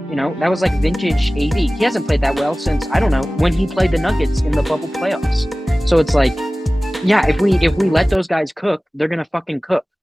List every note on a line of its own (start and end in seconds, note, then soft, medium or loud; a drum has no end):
0.00 1.87 D3 medium
0.00 0.65 F3 medium
0.00 0.72 A3 medium
0.00 0.37 D4 medium
0.00 swell medium
0.09 0.66 A4 medium
0.37 1.80 D4 medium
0.66 0.87 G1 loud
0.66 2.94 G3 medium
0.66 0.80 A#3 medium
0.66 0.80 D4 medium
0.66 0.80 G4 loud
0.66 1.22 G4 medium
0.66 0.76 G5 loud
0.66 kick loud
0.66 shaker medium
0.66 maracas medium
0.82 shaker medium
0.82 maracas soft
0.94 1.50 A#3 medium
0.94 cross-stick loud
0.94 closed hi-hat medium
0.94 shaker medium
0.94 maracas soft
1.10 1.53 A1 medium
1.10 1.21 A#3 medium
1.10 1.21 D4 medium
1.10 1.22 G4 medium
1.10 1.18 F5 medium
1.10 kick loud
1.10 shaker medium
1.10 maracas medium
1.23 2.65 G4 medium
1.23 maracas medium
1.23 shaker medium
1.39 maracas medium
1.39 shaker medium
1.51 1.73 G1 medium
1.51 1.65 A#3 medium
1.51 2.07 A#3 medium
1.51 1.66 D4 medium
1.51 1.66 G4 medium
1.51 1.61 F5 medium
1.51 kick medium
1.51 cross-stick medium
1.51 closed hi-hat medium
1.51 maracas medium
1.51 shaker medium
1.67 1.75 G5 medium
1.67 maracas medium
1.67 shaker medium
1.80 1.94 A#3 medium
1.80 2.36 D4 medium
1.80 1.94 D4 medium
1.80 1.94 G4 loud
1.80 1.90 A#5 medium
1.80 maracas medium
1.80 shaker medium
1.96 shaker medium
1.96 maracas medium
2.08 3.01 A#3 medium
2.08 kick medium
2.08 closed hi-hat medium
2.08 shaker medium
2.25 2.36 A#3 medium
2.25 2.36 D4 medium
2.25 2.36 G4 medium
2.25 2.32 A5 medium
2.25 maracas medium
2.25 shaker medium
2.37 3.01 D4 medium
2.37 cross-stick medium
2.37 clap medium
2.37 shaker medium
2.37 maracas medium
2.53 maracas soft
2.53 shaker medium
2.66 2.78 F1 medium
2.66 2.80 A#3 medium
2.66 2.80 D4 medium
2.66 4.08 G4 medium
2.66 2.80 G4 medium
2.66 2.76 G5 medium
2.66 closed hi-hat medium
2.66 shaker medium
2.66 maracas soft
2.82 cross-stick loud
2.82 shaker medium
2.82 maracas medium
2.94 3.16 G1 loud
2.94 5.23 G3 medium
2.94 3.08 C4 medium
2.94 3.08 D#4 medium
2.94 3.09 G4 loud
2.94 3.51 C5 medium
2.94 3.04 G5 medium
2.94 kick loud
2.94 shaker medium
2.94 maracas medium
3.10 shaker medium
3.10 maracas soft
3.23 3.80 D#4 medium
3.23 closed hi-hat medium
3.23 high timbale medium
3.23 shaker medium
3.23 maracas soft
3.39 3.60 F1 medium
3.39 3.50 C4 medium
3.39 3.50 D#4 medium
3.39 3.50 G4 medium
3.39 3.47 F5 medium
3.39 kick loud
3.39 shaker medium
3.39 maracas medium
3.52 4.94 C5 medium
3.52 maracas medium
3.52 shaker medium
3.68 maracas medium
3.68 shaker medium
3.80 3.92 G1 loud
3.80 3.94 C4 medium
3.80 4.37 D#4 medium
3.80 3.94 D#4 medium
3.80 3.94 G4 medium
3.80 3.90 F5 medium
3.80 kick loud
3.80 closed hi-hat medium
3.80 maracas medium
3.80 shaker medium
3.96 4.04 G5 medium
3.96 maracas medium
3.96 shaker medium
4.08 4.42 G1 loud
4.08 4.23 C4 loud
4.08 4.23 D#4 medium
4.08 4.65 G4 medium
4.08 4.23 G4 loud
4.08 4.19 A#5 medium
4.08 maracas medium
4.08 shaker medium
4.25 maracas medium
4.25 shaker medium
4.37 5.51 D#4 medium
4.37 kick medium
4.37 closed hi-hat medium
4.37 shaker medium
4.53 4.63 G1 loud
4.53 4.64 C4 medium
4.53 4.64 D#4 medium
4.53 4.64 G4 medium
4.53 4.61 A5 medium
4.53 cross-stick loud
4.53 maracas medium
4.53 shaker medium
4.66 5.29 G4 medium
4.66 cross-stick medium
4.66 clap loud
4.66 high timbale soft
4.66 shaker medium
4.66 maracas medium
4.82 maracas soft
4.82 shaker medium
4.94 5.08 C4 medium
4.94 5.08 D#4 medium
4.94 5.09 G4 medium
4.94 5.23 C5 medium
4.94 5.04 G5 medium
4.94 cross-stick medium
4.94 closed hi-hat medium
4.94 shaker medium
4.94 maracas medium
5.10 shaker medium
5.10 maracas medium
5.23 5.45 A1 loud
5.23 7.80 A3 medium
5.23 5.37 C4 medium
5.23 5.37 D#4 medium
5.23 5.37 A4 loud
5.23 5.79 C5 medium
5.23 5.33 G5 loud
5.23 kick loud
5.23 shaker medium
5.23 maracas medium
5.39 shaker medium
5.39 maracas soft
5.51 6.08 D#4 medium
5.51 cross-stick medium
5.51 closed hi-hat medium
5.51 shaker medium
5.51 maracas soft
5.67 5.98 A#1 medium
5.67 5.78 C4 medium
5.67 5.79 D#4 medium
5.67 5.79 A4 medium
5.67 5.75 F5 medium
5.67 kick loud
5.67 shaker medium
5.67 maracas medium
5.80 7.22 C5 medium
5.80 maracas medium
5.80 shaker medium
5.96 maracas medium
5.96 shaker medium
6.08 6.30 A1 medium
6.08 6.23 C4 medium
6.08 6.65 D#4 medium
6.08 6.23 D#4 medium
6.08 6.23 A4 medium
6.08 6.19 F5 medium
6.08 kick loud
6.08 cross-stick medium
6.08 closed hi-hat medium
6.08 shaker medium
6.08 maracas medium
6.25 6.32 G5 medium
6.25 maracas medium
6.25 shaker medium
6.37 6.51 C4 loud
6.37 6.51 D#4 medium
6.37 6.94 A4 medium
6.37 6.51 A4 loud
6.37 6.47 A#5 medium
6.37 maracas medium
6.37 shaker medium
6.53 maracas medium
6.53 shaker medium
6.66 7.58 D#4 medium
6.66 kick medium
6.66 closed hi-hat medium
6.66 shaker medium
6.82 6.93 C4 medium
6.82 6.93 D#4 medium
6.82 6.93 A4 medium
6.82 6.90 A5 medium
6.82 maracas medium
6.82 shaker medium
6.94 7.52 A4 medium
6.94 cross-stick loud
6.94 clap loud
6.94 shaker medium
6.94 maracas medium
7.10 maracas soft
7.10 shaker medium
7.23 7.35 G1 medium
7.23 7.37 C4 medium
7.23 7.37 D#4 medium
7.23 7.37 A4 medium
7.23 7.58 C5 medium
7.23 7.33 G5 medium
7.23 closed hi-hat medium
7.23 maracas medium
7.23 shaker medium
7.39 cross-stick loud
7.39 shaker medium
7.39 maracas medium
7.51 7.73 D2 loud
7.51 8.15 D3 medium
7.51 7.65 D4 medium
7.51 7.66 F4 medium
7.51 7.66 A4 loud
7.51 8.08 A4 medium
7.51 7.61 G5 medium
7.51 kick loud
7.51 shaker medium
7.51 maracas medium
7.68 shaker medium
7.68 maracas soft
7.80 8.15 A3 medium
7.80 cross-stick medium
7.80 closed hi-hat medium
7.80 high timbale medium
7.80 shaker medium
7.80 maracas soft
7.96 8.15 C2 medium
7.96 8.07 D4 medium
7.96 8.07 F4 medium
7.96 8.07 A4 medium
7.96 8.04 F5 medium
7.96 kick loud
7.96 shaker medium
7.96 maracas medium
8.09 8.15 A4 medium
8.09 maracas medium
8.09 shaker medium